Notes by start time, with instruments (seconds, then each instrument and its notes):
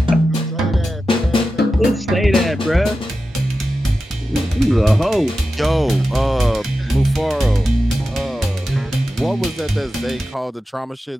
0.08 mid tom
0.34 snare, hi-hat pedal
0.59 floor tom
0.74 kick
0.83 hi-hat pedal
1.08 snare
1.24 kick
1.33 snare, hi-hat pedal
1.58 high tom
1.74 kick
1.84 hi-hat pedal, high tom
2.08 floor tom
2.24 kick
2.33 snare, hi-hat pedal
2.59 snare
2.75 kick
2.85 snare, hi-hat pedal
3.00 snare
3.09 upright bass A#1, ride
3.35 upright bass C2, hi-hat pedal, ride
3.50 ride
3.60 upright bass C#2, ride
3.85 upright bass G#1, hi-hat pedal, ride
4.00 muted upright bass stroke, ride
4.10 upright bass A#1, ride
4.35 upright bass F2, snare, hi-hat pedal, ride
4.51 kick, ride
4.60 upright bass A#2, ride
4.70 upright bass G#2
4.77 upright bass F2, kick
4.86 upright bass G#2, hi-hat pedal, ride
5.02 muted upright bass stroke, ride
5.12 upright bass F2, ride
5.28 snare, ride
5.38 upright bass D#2, hi-hat pedal, ride
5.53 ride
5.64 upright bass C#2, ride
5.88 upright bass C2, hi-hat pedal, ride
6.04 ride
6.14 upright bass A#1, ride
6.39 upright bass G#1, hi-hat pedal, ride
6.54 muted upright bass stroke, ride
6.64 upright bass C2, ride
6.90 upright bass C#2, hi-hat pedal, ride
7.05 ride
7.15 upright bass D#2, ride
7.30 ride
7.40 upright bass G#1, hi-hat pedal, ride
7.55 ride
7.65 upright bass A#1, ride
7.90 upright bass C#2, hi-hat pedal, ride
7.99 upright bass A#1
8.06 upright bass F#1, ride
8.16 upright bass D#2, ride
8.42 upright bass F#2, hi-hat pedal, ride
8.57 ride
8.66 upright bass C#3, ride
8.75 upright bass A#2
8.85 upright bass F#2
8.92 upright bass C3, hi-hat pedal, ride
9.07 muted upright bass stroke, ride
9.17 upright bass A#2, ride
9.43 upright bass F#2, hi-hat pedal, ride
9.58 ride
9.68 upright bass G#2, ride
9.84 muted upright bass stroke
9.94 upright bass D#2, hi-hat pedal, ride
10.09 ride
10.19 upright bass F2, ride